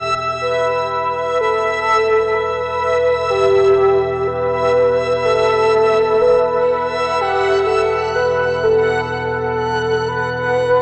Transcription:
Already playing: synth drone E2 B2, synth texture E5
0.41 soft synth lead B4
1.41 soft synth lead A4
2.34 soft synth lead B4
3.30 soft synth lead G4
4.28 soft synth lead B4
5.25 soft synth lead A4
6.21 soft synth lead B4
6.27 synth texture F#5
7.21 soft synth lead G4
7.66 soft synth lead A4
8.15 soft synth lead B4
8.63 soft synth lead A4
9.16 soft synth lead A4
10.08 soft synth lead B4

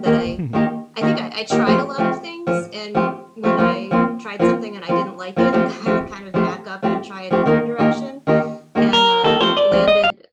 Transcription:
0.05 nylon-string guitar D#3 A#3 D#4 G4
0.53 nylon-string guitar D#3 A#3 D#4 G4
1.01 nylon-string guitar D#3 A#3 D#4 G4
1.50 nylon-string guitar D#3 A#3 D#4 G4
1.67 nylon-string guitar F3 A3 C4 G4
1.98 nylon-string guitar F3 A3 C4 G4
2.47 nylon-string guitar F3, muted nylon-string guitar stroke
2.95 nylon-string guitar F3 A3 C4 G4
3.44 nylon-string guitar F3 A3 C4 G4
3.59 nylon-string guitar F3 A#3 F4, muted nylon-string guitar stroke
3.91 nylon-string guitar F3 A#3 C4 F4
4.39 nylon-string guitar F3 A#3 C4 F4
4.89 nylon-string guitar F3 C4 F4, muted nylon-string guitar stroke
5.36 nylon-string guitar F3 A#3 C4 F4
5.52 nylon-string guitar F3 A3 C4 G4
5.86 nylon-string guitar F3 A3 C4 G4
6.34 nylon-string guitar F3 A3 C4 G4
6.83 nylon-string guitar F3 A3 C4 G4
7.31 nylon-string guitar F3 A3 C4 G4
7.46 nylon-string guitar D#3 A#3 D#4, muted nylon-string guitar stroke
7.78 nylon-string guitar D#3 A#3 D#4 G4
8.27 nylon-string guitar D#3 A#3 D#4 G4
8.75 nylon-string guitar D#3 A#3 D#4 G4
8.93 clean electric guitar A#4
9.23 nylon-string guitar D#3 A#3 D#4 G4, clean electric guitar A4
9.40 nylon-string guitar F3 A3 C4 G4, clean electric guitar C5
9.57 clean electric guitar D5
9.71 nylon-string guitar F3 A3 C4 G4
9.88 clean electric guitar D#5
10.04 clean electric guitar F5

